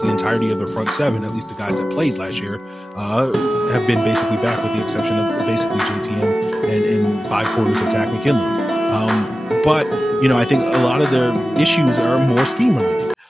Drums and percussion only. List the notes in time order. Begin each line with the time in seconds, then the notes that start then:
0.05 kick, closed hi-hat
0.26 closed hi-hat, open hi-hat
0.36 closed hi-hat
0.46 closed hi-hat
0.67 kick, closed hi-hat
0.72 closed hi-hat
0.77 closed hi-hat
0.82 closed hi-hat
0.87 clap, closed hi-hat
1.08 kick
1.29 kick, closed hi-hat
1.49 closed hi-hat
1.70 kick, closed hi-hat
1.91 open hi-hat
2.11 closed hi-hat
2.31 kick, closed hi-hat
3.34 kick, closed hi-hat, crash
3.55 kick, closed hi-hat
3.75 closed hi-hat
3.96 kick, closed hi-hat
4.16 clap, closed hi-hat
4.47 clap
4.57 closed hi-hat
4.78 kick, closed hi-hat
4.98 kick, closed hi-hat
5.19 kick, closed hi-hat
5.39 closed hi-hat
5.60 kick, cross-stick, closed hi-hat
5.80 clap, closed hi-hat
6.01 kick
6.22 closed hi-hat
6.42 kick, open hi-hat
6.53 cross-stick
6.63 kick, closed hi-hat
6.83 kick, closed hi-hat
7.04 closed hi-hat
7.24 kick, closed hi-hat
7.45 clap, closed hi-hat
7.76 clap
7.86 closed hi-hat
8.06 kick, closed hi-hat
8.27 kick, closed hi-hat
8.48 kick, closed hi-hat
8.55 closed hi-hat
8.62 closed hi-hat
8.68 closed hi-hat
8.89 kick, closed hi-hat
9.09 clap, closed hi-hat
9.30 kick
9.50 closed hi-hat
9.71 kick, open hi-hat
9.81 cross-stick
9.92 kick, closed hi-hat
10.12 kick, closed hi-hat
10.33 closed hi-hat
10.53 kick, closed hi-hat
10.73 clap, closed hi-hat
11.05 clap
11.15 closed hi-hat
11.35 kick, closed hi-hat
11.56 kick, closed hi-hat
11.77 kick, closed hi-hat
11.97 closed hi-hat
12.18 kick, cross-stick, closed hi-hat
12.38 clap, closed hi-hat
12.59 kick
12.79 closed hi-hat
12.99 kick, open hi-hat
13.10 cross-stick